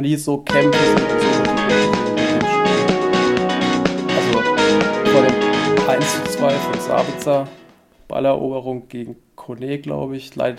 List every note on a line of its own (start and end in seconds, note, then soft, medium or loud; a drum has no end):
0.49 2.40 B2 medium
0.49 4.30 D#3 medium
0.49 2.40 G#3 medium
0.49 0.61 G#3 medium
0.49 2.40 D#4 medium
0.49 2.40 G#4 medium
0.49 0.72 B4 loud
0.49 kick loud
0.49 closed hi-hat medium
0.61 0.70 D#4 loud
0.61 closed hi-hat soft
0.73 0.83 G#1 medium
0.73 0.85 G#3 medium
0.73 1.19 B3 medium
0.73 1.19 D#4 medium
0.73 1.19 G#4 medium
0.73 1.48 A#4 loud
0.73 1.19 D#5 medium
0.73 open hi-hat loud
0.85 0.94 G#2 medium
0.85 0.94 G#4 medium
0.85 closed hi-hat medium
0.97 1.09 G#3 medium
0.97 kick loud
0.97 snare loud
0.97 closed hi-hat medium
1.09 1.14 B4 medium
1.09 closed hi-hat soft
1.21 1.31 F#1 medium
1.21 1.26 G#3 medium
1.21 1.55 B3 medium
1.21 1.55 D#4 medium
1.21 1.55 G#4 medium
1.21 1.55 D#5 medium
1.21 open hi-hat loud
1.33 1.43 G#1 medium
1.33 1.38 D#4 medium
1.33 closed hi-hat medium
1.45 1.57 G#3 medium
1.45 1.70 G#4 medium
1.45 kick loud
1.45 closed hi-hat medium
1.57 1.68 B3 medium
1.57 1.66 D#4 loud
1.57 1.68 D#4 medium
1.57 1.68 G#4 medium
1.57 1.68 C#5 medium
1.57 closed hi-hat soft
1.69 1.79 G#1 medium
1.69 1.81 G#3 medium
1.69 1.82 B3 medium
1.69 1.82 D#4 medium
1.69 1.83 G#4 medium
1.69 2.14 B4 loud
1.69 1.82 D#5 loud
1.69 open hi-hat loud
1.81 1.90 G#1 medium
1.81 1.90 G#4 medium
1.81 closed hi-hat medium
1.93 2.05 G#3 medium
1.93 kick loud
1.93 snare loud
1.93 closed hi-hat medium
2.05 2.10 B4 medium
2.05 closed hi-hat soft
2.17 2.27 G#1 medium
2.17 2.23 G#3 medium
2.17 2.38 B3 medium
2.17 2.38 D#4 medium
2.17 2.38 G#4 medium
2.17 2.38 D#5 loud
2.17 open hi-hat loud
2.29 2.38 G#1 medium
2.29 2.34 D#4 medium
2.29 closed hi-hat medium
2.41 2.53 F#3 medium
2.41 4.32 F#3 medium
2.41 4.32 B3 medium
2.41 4.32 C#4 medium
2.41 4.32 F#4 medium
2.41 2.86 G#4 loud
2.41 kick loud
2.41 closed hi-hat medium
2.53 2.62 C#4 loud
2.53 closed hi-hat soft
2.65 2.74 B1 medium
2.65 2.77 F#3 medium
2.65 3.11 B3 medium
2.65 3.11 D#4 medium
2.65 3.11 F#4 medium
2.65 3.11 C#5 loud
2.65 open hi-hat loud
2.77 2.87 B1 medium
2.77 2.86 D#4 medium
2.77 closed hi-hat medium
2.88 3.01 F#3 medium
2.88 4.05 F#4 loud
2.88 kick loud
2.88 snare loud
2.88 closed hi-hat medium
3.01 3.06 F#4 medium
3.01 closed hi-hat soft
3.13 3.23 B1 medium
3.13 3.18 F#3 medium
3.13 3.47 B3 medium
3.13 3.47 D#4 medium
3.13 3.47 F#4 medium
3.13 3.47 C#5 medium
3.13 snare medium
3.13 open hi-hat loud
3.25 3.34 B1 medium
3.25 3.31 C#4 medium
3.25 closed hi-hat medium
3.37 3.49 F#3 medium
3.37 kick loud
3.37 closed hi-hat medium
3.49 3.60 B3 medium
3.49 3.58 C#4 loud
3.49 3.60 D#4 medium
3.49 3.60 F#4 medium
3.49 3.60 B4 medium
3.49 closed hi-hat medium
3.61 3.70 B1 medium
3.61 3.73 F#3 medium
3.61 3.74 B3 medium
3.61 3.74 D#4 medium
3.61 3.74 F#4 medium
3.61 3.74 C#5 loud
3.61 open hi-hat medium
3.73 3.82 B1 medium
3.73 closed hi-hat medium
3.85 3.97 F#3 loud
3.85 kick loud
3.85 snare loud
3.85 closed hi-hat medium
3.97 4.02 F#4 medium
3.97 closed hi-hat soft
4.09 4.18 B1 medium
4.09 4.15 F#3 medium
4.09 4.30 B3 medium
4.09 4.30 D#4 medium
4.09 4.30 F#4 medium
4.09 4.30 C#5 loud
4.09 open hi-hat loud
4.21 4.31 B1 medium
4.21 4.27 C#4 medium
4.21 open hi-hat medium
4.33 6.24 B2 medium
4.33 6.24 D#3 medium
4.33 8.14 G#3 medium
4.33 4.45 G#3 medium
4.33 6.23 D#4 medium
4.33 6.24 G#4 medium
4.33 4.58 B4 loud
4.33 kick loud
4.33 closed hi-hat medium
4.45 4.54 D#4 loud
4.45 closed hi-hat soft
4.57 4.66 G#1 medium
4.57 4.69 G#3 medium
4.57 5.03 B3 medium
4.57 5.03 D#4 medium
4.57 5.02 G#4 medium
4.57 5.02 A#4 loud
4.57 5.02 D#5 loud
4.57 open hi-hat loud
4.69 4.78 G#2 medium
4.69 4.78 G#4 medium
4.69 closed hi-hat medium
4.81 4.93 G#3 loud
4.81 kick loud
4.81 snare loud
4.81 closed hi-hat medium
4.93 4.99 B4 medium
4.93 closed hi-hat soft
5.05 5.14 F#1 medium
5.05 5.11 G#3 medium
5.05 5.39 B3 medium
5.05 5.39 D#4 medium
5.05 5.80 G#4 loud
5.05 5.39 G#4 medium
5.05 5.39 D#5 medium
5.05 open hi-hat loud
5.17 5.26 G#1 medium
5.17 5.23 D#4 medium
5.17 closed hi-hat medium
5.29 5.41 G#3 medium
5.29 kick loud
5.29 closed hi-hat medium
5.41 5.52 B3 medium
5.41 5.50 D#4 loud
5.41 5.52 D#4 medium
5.41 5.52 G#4 medium
5.41 5.52 C#5 medium
5.41 closed hi-hat soft
5.53 5.62 G#1 loud
5.53 5.65 G#3 medium
5.53 5.66 B3 medium
5.53 5.66 D#4 medium
5.53 5.66 G#4 medium
5.53 5.66 D#5 loud
5.53 open hi-hat loud
5.65 5.74 G#1 medium
5.65 5.74 G#4 medium
5.65 closed hi-hat medium
5.77 5.89 G#3 loud
5.77 6.25 B4 loud
5.77 kick loud
5.77 snare loud
5.77 closed hi-hat medium
5.90 5.95 B4 medium
5.90 closed hi-hat soft
6.01 6.10 G#1 medium
6.01 6.07 G#3 medium
6.01 6.22 B3 medium
6.01 6.22 D#4 medium
6.01 6.22 G#4 medium
6.01 6.22 D#5 loud
6.01 open hi-hat loud
6.14 6.23 G#1 medium
6.14 6.19 D#4 medium
6.14 closed hi-hat medium
6.25 8.15 E3 medium
6.25 8.16 F#3 medium
6.25 6.37 F#3 medium
6.25 8.16 B3 medium
6.25 8.15 F#4 medium
6.25 7.66 B4 loud
6.25 kick loud
6.25 closed hi-hat medium
6.37 6.46 B3 loud
6.37 closed hi-hat soft
6.49 6.58 E1 medium
6.49 6.61 F#3 medium
6.49 6.95 B3 medium
6.49 6.95 F#4 medium
6.49 6.95 G#4 medium
6.49 6.95 E5 loud
6.49 open hi-hat loud
6.61 6.70 E1 medium
6.61 6.70 E4 medium
6.61 closed hi-hat medium
6.73 6.85 F#3 loud
6.73 kick loud
6.73 snare loud
6.73 closed hi-hat medium
6.85 6.91 F#4 medium
6.85 closed hi-hat soft
6.97 7.07 E1 medium
6.97 7.03 F#3 medium
6.97 7.31 B3 medium
6.97 7.31 F#4 medium
6.97 7.31 G#4 medium
6.97 7.31 E5 medium
6.97 snare medium
6.97 open hi-hat loud
7.09 7.18 E1 medium
7.09 7.14 B3 medium
7.09 kick medium
7.09 closed hi-hat medium
7.21 7.33 F#3 medium
7.21 kick loud
7.21 closed hi-hat medium
7.33 7.42 B3 loud
7.33 7.43 B3 medium
7.33 7.43 F#4 medium
7.33 7.43 G#4 medium
7.33 7.43 C#5 loud
7.33 closed hi-hat soft
7.45 7.55 E2 medium
7.45 7.57 F#3 medium
7.45 7.55 B3 medium
7.45 7.55 F#4 medium
7.45 7.55 G#4 medium
7.45 7.55 E5 medium
7.45 open hi-hat loud
7.57 7.67 E1 medium
7.57 7.91 B3 medium
7.57 7.66 E4 medium
7.57 7.91 F#4 medium
7.57 7.91 G#4 medium
7.57 7.91 E5 medium
7.57 closed hi-hat medium
7.69 7.81 F#3 loud
7.69 kick loud
7.69 snare loud
7.69 closed hi-hat medium
7.81 7.86 F#4 medium
7.81 closed hi-hat soft
7.93 8.03 E1 medium
7.93 7.98 F#3 medium
7.93 8.16 B3 medium
7.93 8.16 F#4 medium
7.93 8.16 G#4 medium
7.93 8.16 E5 loud
7.93 open hi-hat loud
8.05 8.15 E1 medium
8.05 8.10 B3 medium
8.05 open hi-hat medium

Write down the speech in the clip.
nie so kämpfen sehen und so motiviert gesehen wie in dem Spiel. Also vor dem 1 zu 2 von Sabitzer. Balleroberung gegen Kone, glaube ich, leitet